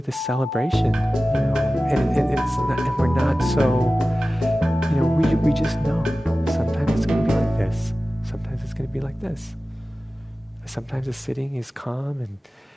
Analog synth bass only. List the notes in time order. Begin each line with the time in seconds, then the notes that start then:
0.73 A1
1.34 C#2
1.96 B1
2.99 E2
3.40 B1
3.60 A1
4.62 E2
5.23 A1
6.26 E2
6.87 A1
7.28 A1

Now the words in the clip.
the celebration, you know, and it, it, it's not, and we're not so, you know, we we just know. Sometimes it's going to be like this. Sometimes it's going to be like this. Sometimes the sitting is calm and